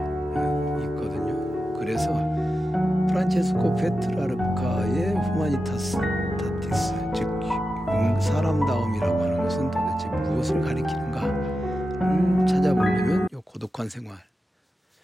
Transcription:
Already playing: D2 F#4 E5
0.36 D3 F#5
0.75 F#4
1.15 A2 G#4
1.54 F#4
1.95 D#2 F5
2.37 F#4
2.74 F#3 F#5
3.14 F#4
3.55 A#2 G#4
3.98 F#4
4.39 F#1 F#5
4.77 G#4
5.16 G#3 G#5
5.54 G#4
5.93 C#2 A#4 G#5 C#6
5.99 F#6 A#6
6.32 G#4
6.71 A1 F#5
7.12 A3 B4
7.50 B5
7.87 G1 E5
8.26 A3 B4
8.62 B5
9.02 F2 D5
9.38 A3 A4
9.76 A5
10.13 D#2 C5
10.48 F3 G4
10.85 G5
11.22 C#2 B4
11.63 F#4
12.01 F#3 F#5
12.38 F#4
12.77 G#2 G#4 F#5 D#6
12.83 G#6 B6
13.16 F#4

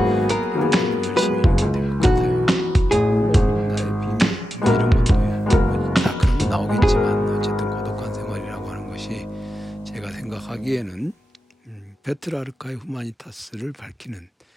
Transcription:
Already playing: G#1 F#3 A#3 B3 F#4 G#4
0.29 A#4, closed hi-hat
0.55 F#3 A#3
0.59 B3 G#4
0.72 finger snap, snare, closed hi-hat
1.03 closed hi-hat
1.15 F#3 G#3 B4, closed hi-hat
1.20 B3 G#4
1.44 F#1, kick
1.58 C#2, closed hi-hat
2.00 E3 B3 F#4, closed hi-hat
2.04 B1 D#4 F#4, kick
2.48 finger snap, snare, closed hi-hat
2.75 kick, closed hi-hat
2.91 A1 G#4, closed hi-hat
3.34 G#1, kick, closed hi-hat
3.77 closed hi-hat
4.20 finger snap, snare, closed hi-hat
4.51 closed hi-hat
4.62 G#3 B3
4.66 A#1 F#4 A#4, closed hi-hat
4.92 kick
5.06 G#1, kick, closed hi-hat
5.46 G#3 B3
5.50 F#1 F#4 A#4, kick, closed hi-hat
5.96 finger snap, snare, closed hi-hat
6.23 kick, snare, closed hi-hat
6.40 G#1, closed hi-hat
6.69 G#3
6.78 B3
6.82 G#1 G#4, kick
6.87 F#4
6.96 A#4

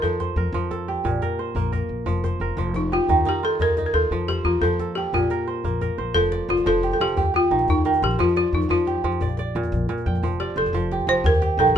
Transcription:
Already playing: D#4 F4 G4
0.02 F2 F3 A4, djembe bass
0.20 C5, djembe slap, djembe tone
0.36 F2 A#4
0.53 F2 F3, djembe bass
0.71 A4, djembe slap, djembe tone
0.88 G4
1.04 A#1 A#2, djembe bass
1.22 A#4, djembe slap, djembe tone
1.39 C5, djembe slap
1.55 A#1 A#3, djembe bass
1.72 A#4, djembe slap, djembe tone
1.89 A#1
2.06 F1 F3, djembe bass
2.24 C5, djembe slap, djembe tone
2.40 F1 A#4
2.57 F1 F3, djembe bass
2.74 D#4, djembe slap, djembe tone
2.92 F4 G4
3.08 D#2 D#3, djembe bass
3.25 D#4 G4, djembe slap, djembe tone
3.43 F4 A4
3.59 D#2 D#4 A#4, djembe bass
3.77 D#4, djembe slap, djembe tone
3.86 A#4
3.94 D#2 F4 A4
4.11 F2 F3, djembe slap, djembe bass
4.28 G4 C5, djembe slap, djembe tone
4.45 F2 A#3 F4
4.61 F2 F3 A4, djembe bass
4.79 A4, djembe slap, djembe tone
4.95 G4, djembe slap
5.05 djembe slap
5.13 A#1 A#2 F4, djembe bass
5.30 A#4, djembe slap, djembe tone
5.39 djembe slap
5.47 C5, djembe slap
5.56 djembe slap
5.64 A#1 A#3, djembe bass
5.81 A#4, djembe slap, djembe tone
5.98 A#1 C5
6.14 F1 F3 A4, djembe bass
6.24 djembe tone
6.32 D5, djembe slap
6.49 F1 F4 C5
6.57 djembe slap, djembe tone
6.66 F1 F3 A4, djembe bass
6.83 G4, djembe slap
6.91 A4, djembe tone
7.00 F1 F3 G4
7.08 djembe slap
7.16 D#2 G4, djembe bass
7.25 djembe slap, djembe tone
7.34 F4 G4
7.51 A#1 D#3
7.59 djembe slap
7.68 D#2 D#4, djembe bass
7.85 D#3, djembe slap
7.93 djembe tone
8.02 A#1 G4 C5
8.11 djembe slap
8.19 F2 F3 F4, djembe bass
8.29 djembe tone
8.36 F4 D5, djembe slap
8.53 F2 D#4
8.62 djembe slap, djembe tone
8.69 F2 F3 F4, djembe bass
8.87 G4, djembe slap
9.04 F2 F3
9.12 djembe slap
9.20 A#1 D5, djembe bass
9.29 djembe tone
9.37 D5, djembe slap
9.55 F2 A#2
9.63 djembe slap, djembe tone
9.72 A#1, djembe bass
9.89 A#2, djembe slap
9.98 djembe tone
10.06 F2 G5
10.15 djembe slap
10.23 F1 F3, djembe bass
10.32 djembe tone
10.40 G4 D5, djembe slap
10.56 F1 A4 C5
10.66 djembe slap, djembe tone
10.73 F1 F3, djembe bass
10.91 G4, djembe slap
10.99 djembe tone
11.07 F1 F3 C5
11.16 djembe slap
11.24 D#2 G4 A#4, djembe bass
11.34 djembe slap, djembe tone
11.42 G4, djembe slap
11.57 A#1 D#3 A4
11.68 djembe slap, djembe tone
11.75 D#2

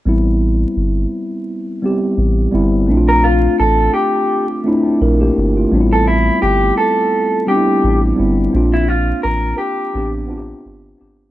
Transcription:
0.05 A1 G3 B3 C4 E4
0.76 G1
1.82 G3 B3 C4 G4
2.17 A1
2.51 G1 G3 B3 C4 E4
2.87 A#1 A3 C4 D4
2.91 E4
2.97 F4
3.09 A#4
3.24 F4
3.60 A1 A4
3.94 G4
4.64 A3 C4 D4 E4
5.01 A#1 D4 A#4
5.21 A#3 G4
5.37 G1
5.57 A3 F4
5.71 A1 G3 B3 C4 D4
5.81 E4
5.93 A4
6.07 E4
6.42 G1 G4
6.78 A4
7.47 G3 B3 C4 D4 G4
7.57 E4
7.84 A1
8.16 G1 G3 B3 C4 E4
8.53 A#1 A#3 C4 D4 F4
8.74 E4
8.88 F4
9.23 A1 A#4
9.58 G4
9.94 A1 B3 C4 D4 G4
10.27 B3 C4 D4 F4
10.37 G4
10.65 G1
10.97 G1 B3 C4 D4 G4

